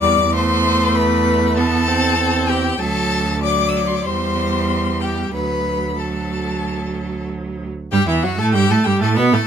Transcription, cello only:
0.00 2.76 E2 medium
2.80 4.02 D2 medium
4.06 5.31 E2 medium
5.34 7.68 D2 medium
7.92 7.98 G2 loud
8.07 8.25 E2 medium
8.23 8.40 F#2 medium
8.39 8.55 A2 medium
8.54 8.69 G2 loud
8.70 8.76 A2 medium
8.85 8.92 G2 medium
9.01 9.19 A2 medium
9.17 9.32 B2 loud
9.33 9.39 A2 medium

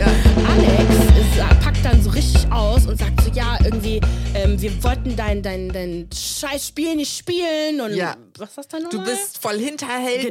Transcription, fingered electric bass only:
0.00 0.19 G1 loud
0.26 0.45 F#1 loud
0.49 0.65 A#1 medium
0.68 1.03 A#1 medium
1.10 1.34 B1 loud
1.33 1.49 G1 medium
1.51 1.87 F#1 loud
1.93 2.13 G1 loud
2.17 2.33 B1 medium
2.35 2.71 G#1 medium
2.77 2.96 A1 loud
3.00 3.16 B1 medium
3.19 3.54 G1 medium
3.61 3.80 F#1 loud
3.84 4.00 E1 medium
4.03 4.38 A#1 loud
4.45 4.64 B1 loud
4.68 4.84 G1 medium
4.87 5.22 A1 medium
5.28 5.48 G1 loud
5.52 5.68 B1 medium
5.70 6.06 G#1 medium
6.12 6.31 A1 loud
6.35 6.51 G1 medium
6.54 6.90 A1 medium
6.96 7.15 F#1 loud
7.18 7.35 E1 medium
7.38 7.73 F1 medium

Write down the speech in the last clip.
Ja. Alex packt dann so richtig aus und sagt so, ja, irgendwie, ähm, wir wollten dein, dein, dein scheiß Spiel nicht spielen und Ja. was ist das dann Du nochmal? bist voll hinterhältig.